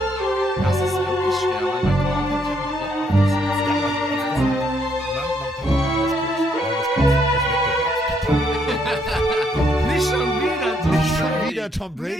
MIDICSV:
0, 0, Header, 1, 6, 480
1, 0, Start_track
1, 0, Tempo, 831025
1, 355, Time_signature, 6, 3, 24, 8
1, 1796, Tempo, 848656
1, 3236, Tempo, 899550
1, 3716, Tempo, 867052
1, 6451, End_track
2, 0, Start_track
2, 0, Title_t, "Violin section"
2, 0, Program_c, 0, 48
2, 0, Note_on_c, 0, 81, 37
2, 1773, Note_off_c, 0, 81, 0
2, 1791, Note_on_c, 0, 82, 44
2, 2514, Note_off_c, 0, 82, 0
2, 2525, Note_on_c, 0, 81, 43
2, 3231, Note_on_c, 0, 85, 41
2, 3240, Note_off_c, 0, 81, 0
2, 3458, Note_off_c, 0, 85, 0
2, 3480, Note_on_c, 0, 81, 37
2, 3712, Note_on_c, 0, 85, 36
2, 3717, Note_off_c, 0, 81, 0
2, 3954, Note_off_c, 0, 85, 0
2, 3959, Note_on_c, 0, 81, 38
2, 4195, Note_off_c, 0, 81, 0
2, 4199, Note_on_c, 0, 85, 38
2, 4420, Note_off_c, 0, 85, 0
2, 4437, Note_on_c, 0, 81, 36
2, 4676, Note_off_c, 0, 81, 0
2, 4676, Note_on_c, 0, 86, 39
2, 4896, Note_off_c, 0, 86, 0
2, 4915, Note_on_c, 0, 81, 38
2, 5150, Note_off_c, 0, 81, 0
2, 5151, Note_on_c, 0, 86, 36
2, 5384, Note_on_c, 0, 81, 36
2, 5389, Note_off_c, 0, 86, 0
2, 5625, Note_on_c, 0, 86, 35
2, 5626, Note_off_c, 0, 81, 0
2, 5848, Note_off_c, 0, 86, 0
2, 5867, Note_on_c, 0, 81, 33
2, 6107, Note_on_c, 0, 75, 37
2, 6108, Note_off_c, 0, 81, 0
2, 6335, Note_off_c, 0, 75, 0
2, 6359, Note_on_c, 0, 79, 35
2, 6451, Note_off_c, 0, 79, 0
2, 6451, End_track
3, 0, Start_track
3, 0, Title_t, "Violin section"
3, 0, Program_c, 1, 48
3, 0, Note_on_c, 1, 72, 36
3, 0, Note_on_c, 1, 89, 32
3, 109, Note_off_c, 1, 89, 0
3, 109, Note_on_c, 1, 84, 36
3, 232, Note_off_c, 1, 84, 0
3, 233, Note_on_c, 1, 81, 33
3, 351, Note_on_c, 1, 74, 37
3, 353, Note_off_c, 1, 81, 0
3, 463, Note_on_c, 1, 78, 33
3, 464, Note_off_c, 1, 74, 0
3, 586, Note_on_c, 1, 81, 34
3, 589, Note_off_c, 1, 78, 0
3, 701, Note_on_c, 1, 84, 34
3, 711, Note_off_c, 1, 81, 0
3, 830, Note_off_c, 1, 84, 0
3, 830, Note_on_c, 1, 81, 35
3, 948, Note_on_c, 1, 78, 33
3, 954, Note_off_c, 1, 81, 0
3, 1067, Note_on_c, 1, 74, 36
3, 1073, Note_off_c, 1, 78, 0
3, 1190, Note_on_c, 1, 78, 37
3, 1192, Note_off_c, 1, 74, 0
3, 1313, Note_off_c, 1, 78, 0
3, 1315, Note_on_c, 1, 81, 37
3, 1427, Note_on_c, 1, 84, 35
3, 1436, Note_off_c, 1, 81, 0
3, 1551, Note_off_c, 1, 84, 0
3, 1554, Note_on_c, 1, 81, 39
3, 1675, Note_off_c, 1, 81, 0
3, 1676, Note_on_c, 1, 78, 35
3, 1767, Note_off_c, 1, 72, 0
3, 1796, Note_off_c, 1, 78, 0
3, 1797, Note_on_c, 1, 74, 44
3, 1801, Note_on_c, 1, 70, 44
3, 1906, Note_off_c, 1, 74, 0
3, 1914, Note_on_c, 1, 79, 37
3, 2031, Note_on_c, 1, 82, 37
3, 2033, Note_off_c, 1, 79, 0
3, 2152, Note_off_c, 1, 82, 0
3, 2158, Note_on_c, 1, 86, 36
3, 2277, Note_off_c, 1, 86, 0
3, 2280, Note_on_c, 1, 82, 39
3, 2399, Note_off_c, 1, 82, 0
3, 2400, Note_on_c, 1, 79, 37
3, 2519, Note_off_c, 1, 70, 0
3, 2519, Note_off_c, 1, 79, 0
3, 2519, Note_on_c, 1, 72, 44
3, 2520, Note_on_c, 1, 75, 40
3, 2629, Note_off_c, 1, 75, 0
3, 2642, Note_on_c, 1, 81, 39
3, 2757, Note_off_c, 1, 81, 0
3, 2758, Note_on_c, 1, 84, 37
3, 2873, Note_off_c, 1, 84, 0
3, 2874, Note_on_c, 1, 87, 36
3, 2991, Note_off_c, 1, 87, 0
3, 2995, Note_on_c, 1, 84, 40
3, 3112, Note_on_c, 1, 81, 38
3, 3114, Note_off_c, 1, 84, 0
3, 3235, Note_on_c, 1, 79, 40
3, 3236, Note_off_c, 1, 81, 0
3, 3237, Note_off_c, 1, 72, 0
3, 3238, Note_on_c, 1, 73, 40
3, 3460, Note_off_c, 1, 79, 0
3, 3461, Note_off_c, 1, 73, 0
3, 3480, Note_on_c, 1, 76, 37
3, 3481, Note_on_c, 1, 81, 38
3, 3717, Note_off_c, 1, 76, 0
3, 3718, Note_off_c, 1, 81, 0
3, 3719, Note_on_c, 1, 73, 38
3, 3720, Note_on_c, 1, 79, 37
3, 3957, Note_on_c, 1, 76, 37
3, 3957, Note_on_c, 1, 81, 36
3, 3958, Note_off_c, 1, 73, 0
3, 3958, Note_off_c, 1, 79, 0
3, 4194, Note_on_c, 1, 73, 36
3, 4194, Note_on_c, 1, 79, 37
3, 4195, Note_off_c, 1, 76, 0
3, 4195, Note_off_c, 1, 81, 0
3, 4417, Note_off_c, 1, 73, 0
3, 4417, Note_off_c, 1, 79, 0
3, 4436, Note_on_c, 1, 81, 40
3, 4437, Note_on_c, 1, 76, 38
3, 4672, Note_on_c, 1, 78, 41
3, 4673, Note_on_c, 1, 69, 41
3, 4675, Note_off_c, 1, 81, 0
3, 4676, Note_off_c, 1, 76, 0
3, 4894, Note_off_c, 1, 69, 0
3, 4894, Note_off_c, 1, 78, 0
3, 4910, Note_on_c, 1, 74, 36
3, 4911, Note_on_c, 1, 81, 37
3, 5147, Note_off_c, 1, 74, 0
3, 5148, Note_off_c, 1, 81, 0
3, 5149, Note_on_c, 1, 69, 34
3, 5149, Note_on_c, 1, 78, 36
3, 5388, Note_off_c, 1, 69, 0
3, 5388, Note_off_c, 1, 78, 0
3, 5390, Note_on_c, 1, 74, 36
3, 5390, Note_on_c, 1, 81, 37
3, 5629, Note_off_c, 1, 74, 0
3, 5629, Note_off_c, 1, 81, 0
3, 5632, Note_on_c, 1, 69, 35
3, 5632, Note_on_c, 1, 78, 36
3, 5852, Note_off_c, 1, 69, 0
3, 5852, Note_off_c, 1, 78, 0
3, 5868, Note_on_c, 1, 74, 35
3, 5868, Note_on_c, 1, 81, 36
3, 6106, Note_on_c, 1, 75, 37
3, 6107, Note_on_c, 1, 79, 37
3, 6108, Note_off_c, 1, 81, 0
3, 6109, Note_off_c, 1, 74, 0
3, 6334, Note_off_c, 1, 75, 0
3, 6335, Note_off_c, 1, 79, 0
3, 6347, Note_on_c, 1, 75, 34
3, 6348, Note_on_c, 1, 72, 37
3, 6451, Note_off_c, 1, 72, 0
3, 6451, Note_off_c, 1, 75, 0
3, 6451, End_track
4, 0, Start_track
4, 0, Title_t, "Viola section"
4, 0, Program_c, 2, 48
4, 0, Note_on_c, 2, 69, 47
4, 119, Note_off_c, 2, 69, 0
4, 119, Note_on_c, 2, 67, 51
4, 352, Note_on_c, 2, 66, 61
4, 356, Note_off_c, 2, 67, 0
4, 1062, Note_off_c, 2, 66, 0
4, 1080, Note_on_c, 2, 62, 54
4, 1557, Note_off_c, 2, 62, 0
4, 1557, Note_on_c, 2, 63, 53
4, 1796, Note_off_c, 2, 63, 0
4, 1796, Note_on_c, 2, 62, 64
4, 2502, Note_off_c, 2, 62, 0
4, 2517, Note_on_c, 2, 60, 50
4, 2754, Note_off_c, 2, 60, 0
4, 3241, Note_on_c, 2, 64, 60
4, 3697, Note_off_c, 2, 64, 0
4, 3714, Note_on_c, 2, 71, 68
4, 4673, Note_off_c, 2, 71, 0
4, 4673, Note_on_c, 2, 69, 55
4, 5141, Note_off_c, 2, 69, 0
4, 5147, Note_on_c, 2, 69, 57
4, 5382, Note_off_c, 2, 69, 0
4, 5387, Note_on_c, 2, 66, 60
4, 6093, Note_off_c, 2, 66, 0
4, 6105, Note_on_c, 2, 63, 58
4, 6451, Note_off_c, 2, 63, 0
4, 6451, End_track
5, 0, Start_track
5, 0, Title_t, "Cello section"
5, 0, Program_c, 3, 48
5, 0, Note_on_c, 3, 36, 43
5, 223, Note_off_c, 3, 36, 0
5, 351, Note_on_c, 3, 42, 46
5, 945, Note_off_c, 3, 42, 0
5, 1075, Note_on_c, 3, 42, 47
5, 1664, Note_off_c, 3, 42, 0
5, 1795, Note_on_c, 3, 43, 52
5, 2385, Note_off_c, 3, 43, 0
5, 2518, Note_on_c, 3, 48, 52
5, 3102, Note_off_c, 3, 48, 0
5, 3236, Note_on_c, 3, 49, 49
5, 3862, Note_off_c, 3, 49, 0
5, 3956, Note_on_c, 3, 49, 53
5, 4580, Note_off_c, 3, 49, 0
5, 4676, Note_on_c, 3, 50, 54
5, 5294, Note_off_c, 3, 50, 0
5, 5386, Note_on_c, 3, 50, 48
5, 6012, Note_off_c, 3, 50, 0
5, 6108, Note_on_c, 3, 51, 51
5, 6451, Note_off_c, 3, 51, 0
5, 6451, End_track
6, 0, Start_track
6, 0, Title_t, "Double bass section"
6, 0, Program_c, 4, 48
6, 0, Note_on_c, 4, 36, 44
6, 222, Note_off_c, 4, 36, 0
6, 347, Note_on_c, 4, 30, 46
6, 943, Note_off_c, 4, 30, 0
6, 1072, Note_on_c, 4, 30, 48
6, 1662, Note_off_c, 4, 30, 0
6, 1790, Note_on_c, 4, 31, 49
6, 2383, Note_off_c, 4, 31, 0
6, 2515, Note_on_c, 4, 36, 51
6, 3100, Note_off_c, 4, 36, 0
6, 3232, Note_on_c, 4, 37, 52
6, 3860, Note_off_c, 4, 37, 0
6, 3952, Note_on_c, 4, 37, 50
6, 4578, Note_off_c, 4, 37, 0
6, 4674, Note_on_c, 4, 38, 52
6, 5293, Note_off_c, 4, 38, 0
6, 5384, Note_on_c, 4, 38, 50
6, 6011, Note_off_c, 4, 38, 0
6, 6100, Note_on_c, 4, 39, 48
6, 6451, Note_off_c, 4, 39, 0
6, 6451, End_track
0, 0, End_of_file